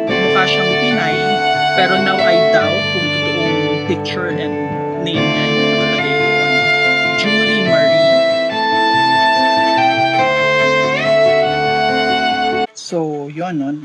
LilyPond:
<<
  \new Staff \with { instrumentName = "Fiddle" } { \time 6/8 \key g \mixolydian \tempo 4. = 47 d''4 fis''4. e''8 | d''4. r4. | d''4 f''4. d''8 | e''4 a''4. g''8 |
c''4 e''8 fis''4. | }
  \new Staff \with { instrumentName = "Steel-string acoustic guitar" } { \time 6/8 \key g \mixolydian << { <d a c' fis'>8 c'16 fis'16 a16 fis'8. c'16 fis'16 a16 fis'16 | r8 d'16 a'16 b16 a'8. d'16 a'8. | <d a c' f'>8 c'16 f'16 a16 f'8. c'16 f'16 a16 f'16 | r8 c'16 e'16 a16 e'8. c'16 e'8. |
r8 c'16 fis'16 a16 fis'8. c'16 fis'16 a16 fis'16 | } \\ { d,16 d4~ d16 d,16 d4~ d16 | g,16 d4~ d16 g,16 d8. f,16 e,16 | d,16 d4~ d16 d,16 d4~ d16 | c16 e4~ e16 c16 e8. b,16 c16 |
d,16 d4~ d16 d,16 d4~ d16 | } >> }
>>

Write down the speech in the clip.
mukha siyang Pinay, pero now I doubt kung totoong picture and name niya yung nakalagay doon. Julie Marie. So, yun, no?